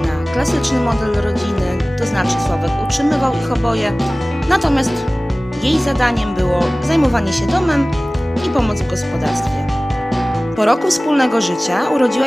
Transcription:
<<
  \new Staff \with { instrumentName = "Clean electric guitar" } { \time 4/4 \key a \mixolydian \tempo 4 = 137 e8 e'8 gis'8 e'8 gis'8 b8 gis'8 d'16 e'16 | b8 d'8 g'8 d'8 g'8 b8 g'8 e8 | e8 cis'8 g'16 a'16 b16 cis'16 a'8 b8 a'8 cis'8 | fis8 d'8 fis'8 d'8 fis'8 b8 fis'8 d'8 |
e8 e'8 fis'16 gis'16 e'8 gis'8 b8 gis'8 d'16 e'16 | b8 d'8 g'8 d'8 g'8 b8 g'8 e8 | e8 cis'8 a'8 cis'8 a'8 b8 a'8 cis'8 | }
  \new Staff \with { instrumentName = "Picked electric bass" } { \clef bass \time 4/4 \key a \mixolydian e,8. b,,16 cis,8 d,4 e,4 e,,8 | g,,8. b,,16 a,,8 g,,4 a,,8 b,,8 a,,8 | a,,8. b,,16 cis,8 e,4 a,,4 a,,8 | b,,8. d,16 cis,8 b,,4 cis,8 d,8 d,8 |
e,8. b,,16 cis,8 d,4 e,4 e,,8 | g,,8. b,,16 a,,8 g,,4 a,,8 b,,8 a,,8 | r1 | }
  \new DrumStaff \with { instrumentName = "Drums" } \drummode { \time 4/4 <hh bd>8 hh8 <hh sn>8 hh8 <hh bd>8 <hh bd>8 <hh sn>8 <hh bd>8 | <hh bd>8 hh8 <hh sn>8 <hh bd>8 <hh bd>8 <hh bd>8 <hh sn>8 hh8 | <hh bd>8 hh8 <hh sn>8 hh8 <hh bd>8 <hh bd>8 <hh sn>8 <hh bd>8 | <hh bd>8 hh8 <hh sn>8 <hh bd>8 <hh bd>8 <hh bd>8 <hh sn>8 hh8 |
<hh bd>8 hh8 <hh sn>8 hh8 <hh bd>8 <hh bd>8 <hh sn>8 <hh bd>8 | <hh bd>8 hh8 <hh sn>8 <hh bd>8 <hh bd>8 <hh bd>8 <hh sn>8 hh8 | r4 r4 r4 r4 | }
>>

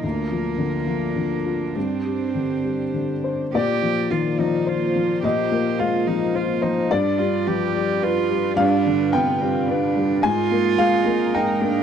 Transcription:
<<
  \new Staff \with { instrumentName = "String section" } { \time 3/4 \key bes \mixolydian \tempo 4 = 108 << { <f' bes'>2. | <g' c''>2. | <f' c''>2.~ | <f' c''>2. |
<f' b'>2.~ | <f' b'>2. | <ees' bes'>2. | } \\ { d'2.~ | d'2. | bes2.~ | bes2. |
g2.~ | g2. | aes2. | } >> }
  \new Staff \with { instrumentName = "Cello" } { \time 3/4 \key bes \mixolydian bes2. | c'2~ c'8 r8 | g'4 f'8 ees'8 f'4 | g'4 f'8 ees'8 f'8 ees'8 |
d'8 f'8 g'4 f'4 | d'4 b8 c'8 d'4 | f'2 ees'8 d'8 | }
  \new Staff \with { instrumentName = "Upright piano" } { \time 3/4 \key bes \mixolydian r2. | r2 r8 c''8 | d''2. | ees''4 f''4 r8 c''8 |
d''2. | f''4 g''4 r4 | aes''4 f''4 g''4 | }
  \new Staff \with { instrumentName = "Upright piano" } { \clef bass \time 3/4 \key bes \mixolydian d,8 f8 d8 f8 d8 f'8 | g,8 g8 d8 g8 d8 d'8 | bes,8 f8 ees8 f8 c''8 f8 | bes,8 bes8 aes8 f8 c''8 f8 |
g,8 g8 f8 g8 b'8 g8 | g,8 d8 c8 g8 b'8 g8 | aes,8 bes8 aes8 bes8 bes'8 bes8 | }
>>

